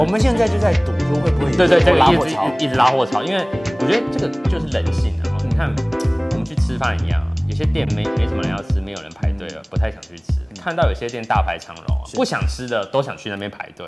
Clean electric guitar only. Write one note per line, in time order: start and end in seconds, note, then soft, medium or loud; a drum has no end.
0.08 muted clean electric guitar stroke soft
0.20 muted clean electric guitar stroke loud
0.34 0.54 D4 medium
0.34 0.54 F4 medium
0.34 0.54 A4 medium
0.34 0.55 A#4 loud
0.73 muted clean electric guitar stroke soft
0.99 1.20 D4 medium
0.99 1.21 F4 medium
0.99 1.21 A4 medium
0.99 1.21 C5 loud
1.41 1.60 D4 loud
1.41 1.60 F4 loud
1.41 1.61 A4 loud
1.41 1.61 A#4 loud
1.79 muted clean electric guitar stroke medium
1.93 muted clean electric guitar stroke soft
2.05 muted clean electric guitar stroke soft
2.20 muted clean electric guitar stroke soft
2.32 muted clean electric guitar stroke loud
2.47 2.66 C4 medium
2.47 2.66 F4 medium
2.47 2.67 G4 medium
2.47 2.67 A4 loud
2.85 muted clean electric guitar stroke soft
3.12 3.33 C4 medium
3.12 3.33 F4 medium
3.12 3.33 G4 medium
3.12 3.33 A4 loud
3.53 3.72 C4 loud
3.53 3.73 F4 loud
3.53 3.73 G4 loud
3.53 3.73 A4 loud
3.92 muted clean electric guitar stroke medium
4.06 muted clean electric guitar stroke soft
4.18 muted clean electric guitar stroke soft
4.33 muted clean electric guitar stroke soft
4.45 4.59 C4 loud
4.45 4.60 G4 loud
4.45 4.60 B4 loud
4.71 muted clean electric guitar stroke soft
4.86 5.05 C4 medium
4.86 5.06 G4 medium
4.86 5.06 B4 loud
5.24 5.51 C4 medium
5.24 5.51 G4 medium
5.24 5.52 B4 loud
5.77 5.92 C4 loud
5.77 5.93 G4 loud
5.77 5.93 B4 loud
6.04 6.19 C4 medium
6.04 6.19 G4 medium
6.04 6.20 B4 loud
6.30 muted clean electric guitar stroke soft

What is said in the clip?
我们现在就在赌说会不会有对对对拉货潮，一直拉货潮。因为我觉得这个就是人性啊。哈、嗯，你看我们去吃饭一样，有些店没没什么人要吃，没有人排队了，嗯、不太想去吃。嗯、看到有些店大排长龙，是不想吃的都想去那边排队。